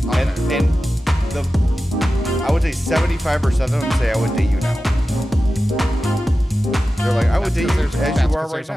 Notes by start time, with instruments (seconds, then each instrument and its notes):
0.02 analog polysynth G#3 A#3 C#4 D#4 F4, muted fingered electric bass stroke, closed hi-hat
0.13 fingered electric bass D#2, kick, clap, closed hi-hat, ride
0.27 closed hi-hat
0.36 fingered electric bass A#1, analog polysynth G#3 A#3 C#4 D#4 F4, open hi-hat
0.50 closed hi-hat
0.60 fingered electric bass D#2, kick, closed hi-hat, ride
0.73 analog polysynth G#3 A#3 C#4 D#4 F4, muted fingered electric bass stroke, closed hi-hat
0.83 fingered electric bass A#1, open hi-hat
0.97 muted fingered electric bass stroke, closed hi-hat
1.07 fingered electric bass D#2, kick, clap, closed hi-hat, ride
1.20 analog polysynth G#3 A#3 C#4 D#4 F4, closed hi-hat
1.31 fingered electric bass F1, open hi-hat
1.44 closed hi-hat
1.54 fingered electric bass F2, analog polysynth G#3 A#3 C4 D#4 G4, kick, closed hi-hat, ride
1.68 closed hi-hat
1.78 fingered electric bass F1, open hi-hat
1.91 analog polysynth G#3 A#3 C4 D#4 G4, muted fingered electric bass stroke, closed hi-hat
2.02 fingered electric bass F2, kick, clap, closed hi-hat, ride
2.15 closed hi-hat
2.25 fingered electric bass F1, analog polysynth G#3 A#3 C4 D#4 G4, horn section F4, clap, open hi-hat
2.38 horn section F4, closed hi-hat
2.49 fingered electric bass F2, kick, closed hi-hat, ride
2.62 muted fingered electric bass stroke, closed hi-hat
2.72 fingered electric bass F1, open hi-hat
2.86 analog polysynth G#3 A#3 C4 D#4 G4, muted fingered electric bass stroke, closed hi-hat
2.96 fingered electric bass F2, kick, clap, open hi-hat, ride
3.10 closed hi-hat
3.20 fingered electric bass F1, open hi-hat
3.33 closed hi-hat
3.43 fingered electric bass A#1, analog polysynth G#3 A#3 C4 C#4 F4, kick, closed hi-hat, ride
3.57 muted fingered electric bass stroke, closed hi-hat
3.67 fingered electric bass A#2, open hi-hat
3.80 analog polysynth G#3 A#3 C4 C#4 F4, horn section D#4, muted fingered electric bass stroke, closed hi-hat
3.91 fingered electric bass A#1, kick, clap, closed hi-hat, ride
4.05 closed hi-hat
4.14 fingered electric bass A#2, analog polysynth G#3 A#3 C4 C#4 F4, open hi-hat
4.28 closed hi-hat
4.38 fingered electric bass A#1, kick, closed hi-hat, ride
4.51 analog polysynth G#3 A#3 C4 C#4 F4, muted fingered electric bass stroke, closed hi-hat
4.61 fingered electric bass A#2, horn section D#4, open hi-hat
4.75 horn section D#4, muted fingered electric bass stroke, closed hi-hat
4.85 fingered electric bass A#1, analog polysynth G#3 A#3 C4 C#4 D#4, kick, clap, closed hi-hat, ride
4.99 closed hi-hat
5.08 fingered electric bass A#2, analog polysynth G#3 A#3 C4 C#4 G4, open hi-hat
5.22 closed hi-hat
5.32 fingered electric bass G#1, analog polysynth G#3 A#3 C4 D#4 G4, kick, closed hi-hat, ride
5.46 closed hi-hat
5.56 fingered electric bass G#2, open hi-hat
5.69 analog polysynth G#3 A#3 C4 D#4 G4, muted fingered electric bass stroke, closed hi-hat
5.80 fingered electric bass G#1, kick, clap, closed hi-hat, ride
5.93 closed hi-hat
6.03 fingered electric bass G#2, analog polysynth G#3 A#3 C4 D#4 G4, horn section F4, clap, open hi-hat
6.16 horn section F4, closed hi-hat
6.27 fingered electric bass G#1, kick, closed hi-hat, ride
6.40 muted fingered electric bass stroke, closed hi-hat
6.50 fingered electric bass G#2, open hi-hat
6.63 analog polysynth G#3 A#3 C4 D#4 G4, muted fingered electric bass stroke, closed hi-hat
6.74 fingered electric bass G#1, kick, clap, open hi-hat, ride
6.88 closed hi-hat
6.97 fingered electric bass G#2, horn section F4, open hi-hat
7.11 closed hi-hat
7.21 fingered electric bass D#2, analog polysynth G#3 A#3 C#4 D#4 F4, kick, closed hi-hat, ride
7.35 muted fingered electric bass stroke, closed hi-hat
7.45 fingered electric bass A#1, open hi-hat
7.58 analog polysynth G#3 A#3 C#4 D#4 F4, muted fingered electric bass stroke, closed hi-hat
7.69 fingered electric bass D#2, kick, clap, closed hi-hat, ride
7.82 closed hi-hat
7.92 fingered electric bass A#1, analog polysynth G#3 A#3 C#4 D#4 F4, open hi-hat
8.06 closed hi-hat
8.16 fingered electric bass D#2, kick, closed hi-hat, ride
8.29 analog polysynth G#3 A#3 C#4 D#4 F4, muted fingered electric bass stroke, closed hi-hat